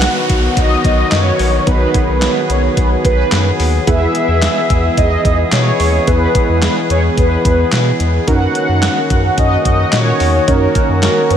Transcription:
Already playing: D#3 F#3 B3 D#4 F#4 B4 F#5, downlifter
0.02 snare, clap, closed hi-hat
0.29 B1, kick, closed hi-hat
0.57 B1 D#5, kick, closed hi-hat
0.84 B1 D#5, kick, closed hi-hat
1.12 F#2 C#5, snare, clap, closed hi-hat
1.39 A#1, open hi-hat
1.67 B1 B3 D#4 F#4 G#4 B4, kick, closed hi-hat
1.94 kick, closed hi-hat
2.08 B1
2.22 B4, snare, clap, closed hi-hat
2.50 B1 C#5, closed hi-hat
2.77 B1 B4, kick, closed hi-hat
3.05 B1 B4, kick, closed hi-hat
3.32 F#2, snare, clap, closed hi-hat
3.60 D#2, open hi-hat
3.87 E2 E3 G#3 B3 E4 G#4 B4 E5, kick, closed hi-hat
4.15 closed hi-hat
4.28 E2
4.42 snare, clap, closed hi-hat
4.70 E2, kick, closed hi-hat
4.97 E2 D#5, kick, closed hi-hat
5.25 E2 D#5, kick, closed hi-hat
5.52 B2 C#5, snare, clap, closed hi-hat
5.80 D#2, open hi-hat
6.07 E2 B3 E4 G#4 B4, kick, closed hi-hat
6.35 kick, closed hi-hat
6.49 E2
6.62 B4, snare, clap, closed hi-hat
6.90 E2 C#5, closed hi-hat
7.17 E2 B4, kick, closed hi-hat
7.45 E2 B4, kick, closed hi-hat
7.72 B2, snare, clap, closed hi-hat
8.00 E2, closed hi-hat
8.27 F#2 D#3 A#3 C#4 D#4 F#4 A#4 F#5, kick, closed hi-hat
8.55 closed hi-hat
8.69 F#2
8.83 snare, clap, closed hi-hat
9.10 F#2, kick, closed hi-hat
9.38 F#2 D#5, kick, closed hi-hat
9.65 F#2 D#5, kick, closed hi-hat
9.93 A#2 C#5, snare, clap, closed hi-hat
10.20 E2, open hi-hat
10.48 F#2 C#4 D#4 F#4 A#4 C#5, kick, closed hi-hat
10.75 kick, closed hi-hat
10.89 F#2
11.03 A#4, snare, clap, closed hi-hat
11.30 F#2 B4, closed hi-hat

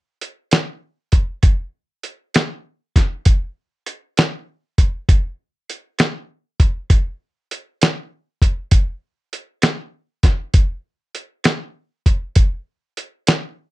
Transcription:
0.21 closed hi-hat
0.51 snare, closed hi-hat
1.12 kick, closed hi-hat
1.43 kick, closed hi-hat
2.03 closed hi-hat
2.34 snare, closed hi-hat
2.96 kick, snare, closed hi-hat
3.25 kick, closed hi-hat
3.86 closed hi-hat
4.17 snare, closed hi-hat
4.78 kick, closed hi-hat
5.09 kick, closed hi-hat
5.70 closed hi-hat
5.99 snare, closed hi-hat
6.60 kick, closed hi-hat
6.90 kick, closed hi-hat
7.51 closed hi-hat
7.82 snare, closed hi-hat
8.42 kick, closed hi-hat
8.71 kick, closed hi-hat
9.33 closed hi-hat
9.62 snare, closed hi-hat
10.23 kick, snare, closed hi-hat
10.54 kick, closed hi-hat
11.15 closed hi-hat
11.44 snare, closed hi-hat
12.06 kick, closed hi-hat
12.36 kick, closed hi-hat
12.97 closed hi-hat
13.27 snare, closed hi-hat

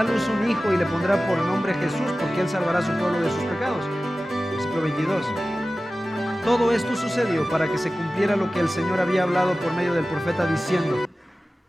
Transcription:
0.06 C2 C3 E3 G3 C4 E4
0.21 E3 G3 C4 E4
0.42 E4
0.47 E3 G3 C4 D4 E4
0.56 E4 F#4
0.60 G2
0.74 E3 G3 C4 E4
0.83 E3 G3 C4 D4 E4
0.88 E4
1.00 E3 G3 C4 E4
1.10 B2 B3 D4 E4 F#4 G4 B4
1.27 B3 D4 G4 B4
1.36 D4 F#4
1.53 B3 D4 G4 B4
1.65 D3 B3
1.80 B3 D4 G4 B4
1.89 A3 B3 D4
1.93 D4 G4 B4
2.06 G3 B3 D4 G4 B4
2.18 D2 A2 D3 A3 D4 E4 F#4
2.34 D3 D4 E4 F#4
2.59 D3 D4 E4 F#4
2.68 E4 F#4
2.72 A2
2.84 D3 D4 E4 F#4
2.88 E4
2.98 D3 D4 E4 F#4
3.12 D3 B3 D4 E4 F#4
3.22 G2 G3 A3 B3 D4 G4
3.38 G3 B3 D4 G4
3.48 G3 B3
3.62 G3 B3
3.66 A3 B3 D4 G4
3.77 D3 G3
3.91 G3 B3 D4 G4
4.03 G3 B3 D4 G4
4.17 G3 B3 D4 G4
4.25 G3 C5
4.30 G2 B3 D4 G4 D5
4.51 B3 D4 G4
4.57 B4
4.71 D3 G3 B3 D4 G4
4.83 D3 D5
4.97 G3 B3 D4 G4 E5
5.03 C5
5.08 G3 B3 D4 G4 B4
5.36 D2 A2 D3 G3 A3 G4 A4
5.56 D3 G3 A3 G4
5.64 B4
5.77 A2 D3 G3 A3 G4 A4
5.87 A2 G4 B4
5.91 G4
6.04 D3 G3 A3 G4 A4
6.13 D3 G3 G4 A4
6.17 A3 G4
6.27 G4 A4
6.42 E2 E3 G3 B3 G4 A4
6.63 G3 B3 G4
6.70 B4
6.84 B2 E3 G3 B3 G4
6.96 B2 E5
7.11 E3 G3 B3 G4
7.19 E3 G3 E5 F#5
7.23 B3 G4 E5
7.31 E5 F#5
7.37 D5
7.49 D2 A2 D3 A3 D4 F#4 B4
7.68 D3 A3 D4 F#4
7.76 A4
7.90 A2 D3 A3 D4 F#4
8.02 A2
8.16 D3 A3 D4 F#4
8.27 D3 A3 D4 F#4
8.54 G2 G3 B3 D4 G4 D5
8.75 B3 D4 G4
8.81 B4
8.95 D3 G3 B3 D4 G4
9.08 D3 D5
9.22 G3 B3 D4 G4
9.27 C5
9.33 G3 B3 D4 G4 B4
9.45 B4 D5
9.58 C3 E3 G3 D4 A4 D5
9.62 G4 A4
9.81 G3 D4 G4
9.88 B4
9.99 G2 E3 G3 D4 A4 B4
10.03 G4
10.13 G2 G4
10.28 E3 G3 D4 G4 A4
10.40 E3 G3 D4 G4
10.66 D2 A2 D3 E3 A3 D4 F#4 D5
10.88 E3 A3 D4 F#4 E5
10.93 B4

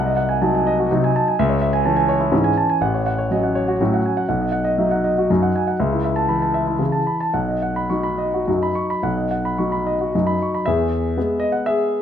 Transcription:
Already playing: C2 F#5
0.05 D#5
0.16 F#5
0.29 G#5
0.42 F#3 D#4 A5
0.55 G#5
0.67 D#5
0.79 F#4
0.91 C3 F#3 D#4
1.04 G#5
1.16 A5
1.28 G#5
1.39 C#2 E5
1.49 C#5
1.62 E5
1.73 G#5
1.85 E3 C#4 A5
1.96 G#5
2.09 C#5
2.20 E4
2.32 G#2 E3 C#4
2.44 G#5
2.57 A5
2.69 G#5
2.81 A1 F#5
2.94 C#5
3.06 F#5
3.18 C#5
3.31 F#3 C#4 D#5
3.43 F#5
3.55 C#5
3.68 F#4
3.80 A2 F#3 C#4
3.94 F#5
4.06 G#5
4.17 F#5
4.29 B1 F#5
4.41 D#5
4.52 F#5
4.64 D#5
4.78 F#3 D#4 E5
4.91 F#5
5.04 D#5
5.18 F#4
5.30 F#2 F#3 D#4
5.43 F#5
5.55 G#5
5.67 F#5
5.80 C#2 E5
5.92 E4
6.04 E5
6.16 A5
6.29 E3 B5
6.42 A5
6.54 E5
6.67 E4
6.79 C#3 E3
6.92 A5
7.07 B5
7.20 A5
7.34 B1 F#5
7.48 D#5
7.62 F#5
7.76 B5
7.90 F#3 D#4 C#6
8.03 B5
8.18 D#5
8.34 F#4
8.47 F#2 F#3 D#4
8.63 B5
8.75 C#6
8.90 B5
9.03 B1 F#5
9.17 D#5
9.31 F#5
9.45 B5
9.58 F#3 D#4 C#6
9.72 B5
9.87 D#5
10.01 F#4
10.15 F#2 F#3 D#4
10.27 B5
10.42 C#6
10.54 B5
10.66 E2 G#4 E5
11.17 G#3 B3 G#4
11.40 D#5
11.52 F#5
11.66 G#4 E5

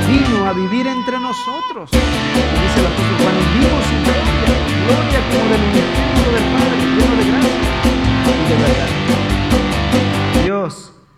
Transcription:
Already playing: G1 G2 D3 G3
0.02 F5, shaker
0.14 F1 F2 C3, kick
0.25 D5, kick, crash
0.46 B4
1.92 D2 D3 A3 D4, kick, snare, crash, shaker
2.12 C3 D3 A3 D4, ride, shaker
2.34 D2 D3 A3 D4, snare, ride, shaker
2.56 D2 D3 A3 D4, kick, ride, shaker
2.76 C2 D3 A3 D4, kick, snare, ride, shaker
2.97 A2 D3 A3 D4, ride, shaker
3.18 D3 A3 D4, snare, ride, shaker
3.39 D2 D3 A3 D4, ride, shaker
3.61 D2 D3 A3 D4, kick, snare, ride, shaker
3.82 D2 D3 A3 D4, ride, shaker
4.03 D2 D3 A3 D4, snare, ride, shaker
4.25 D2 D3 A3 D4, kick, ride, shaker
4.46 D2 D3 A3 D4, kick, snare, ride, shaker
4.67 G2 D3 A3 D4, ride, shaker
4.88 A1 D3 A3 D4, snare, ride, shaker
5.10 F1 F2 C3 F3, kick, ride, shaker
5.31 F1 F2 C3 F3, snare, ride, shaker
5.53 D2 F2 C3 F3, ride, shaker
5.72 F1 F2 C3 F3, snare, ride, shaker
5.94 F1 F2 C3 F3, kick, ride, shaker
6.16 D2 F2 C3 F3, kick, snare, ride, shaker
6.37 C2 F2 C3 F3, ride, shaker
6.58 F2 C3 F3, snare, ride, shaker
6.79 F1 F2 C3 F3, ride, shaker
7.00 F1 F2 C3 F3, kick, snare, ride, shaker
7.20 F1 F2 C3 F3, ride, shaker
7.41 F1 F2 C3 F3, snare, ride, shaker
7.62 F1 F2 C3 F3, kick, ride, shaker
7.83 F1 F2 C3 F3, kick, snare, ride, shaker
8.04 A1 F2 C3 F3, kick, ride
8.24 C2 F2 C3 F3, snare, ride, shaker
8.45 A1 F2 C3 F3, snare, shaker
8.57 snare
8.66 G1 G2 D3 G3, kick, snare, crash, splash, shaker
8.87 F2 G2 D3 G3, ride, shaker
9.08 G1 G2 D3 G3, snare, ride, shaker
9.29 G1 G2 D3 G3, kick, ride, shaker
9.50 F1 G2 D3 G3, kick, snare, ride, shaker
9.71 D2 G2 D3 G3, ride, shaker
9.92 G2 D3 G3, snare, ride, shaker
10.13 G1 G2 D3 G3, ride, shaker
10.34 G1 G2 D3 G3, kick, snare, ride, shaker

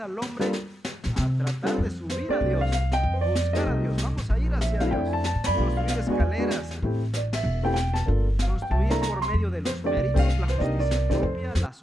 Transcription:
0.22 snare
0.39 G3 A#3 D4 F4 A4, snare
0.53 brush sweep, snare
0.85 snare
1.04 A#2, snare
1.16 C3, brush sweep, snare
1.47 snare
1.64 G3 C4 D4 F4 A4, snare
1.78 F2, brush sweep, kick
2.10 C5, snare, hi-hat pedal
2.29 A3 C4 D4 G4 D5, muted upright bass stroke
2.41 C2, brush sweep, kick
2.61 F5
2.72 F5, snare, hi-hat pedal
2.92 D#5 G5, snare
3.03 F2, brush sweep, kick
3.14 C5
3.21 D5
3.35 snare, hi-hat pedal
3.53 A3 C4 D#4 G4 A4 D#5, snare
3.66 C2, brush sweep, kick
3.98 snare, hi-hat pedal
4.17 A1, snare
4.30 A#1, brush sweep, kick
4.61 E5, snare, hi-hat pedal
4.80 A3 C4 D4 E4 F5, snare
4.91 F2 D5 G5, brush sweep, kick
5.07 G#5
5.13 A5
5.24 A5, snare, hi-hat pedal
5.35 A2
5.44 F#2 D5 B5, snare, ride
5.55 B1 A3 B3 D4 F4, brush sweep
5.77 F5
5.88 F5, snare, hi-hat pedal
6.07 D2 G#3 B3 D4 F#4
6.12 D5 G#5
6.20 E2, brush sweep, kick
6.38 G#3 B3 D4 F#4
6.51 snare, hi-hat pedal
6.71 snare
6.82 A1 A3 C4 E4 G4, brush sweep, kick
7.14 D5, snare, hi-hat pedal
7.33 E5, snare, ride
7.44 E1, brush sweep
7.63 A3 C4 E4 G4 G5
7.74 G5, snare, hi-hat pedal
7.94 A5, snare
8.06 G1 A#3 D4 F4 A4, brush sweep, kick
8.39 F5, snare, hi-hat pedal
8.60 G5, muted upright bass stroke
8.70 C2 E5 A5, brush sweep, kick
8.90 A#3 D4 E4 A4 A#5, snare
9.02 A#5, snare, hi-hat pedal
9.22 C6, snare
9.34 F2, brush sweep, kick
9.65 C5, snare, hi-hat pedal
9.84 A3 C4 D4 G4 D5
9.97 C2, brush sweep, kick
10.14 A3 C4 D4 G4, kick, ride
10.19 F5
10.29 hi-hat pedal
10.48 C5, snare
10.58 C2 A#3 D4 D#4 D5 D#5, brush sweep, kick
10.63 G4 A#4
10.80 D5
10.91 snare, hi-hat pedal
11.10 A3 C4 D#4 G4 D5, kick, snare
11.22 F2 A4 C5, brush sweep, kick
11.55 F2, snare, hi-hat pedal

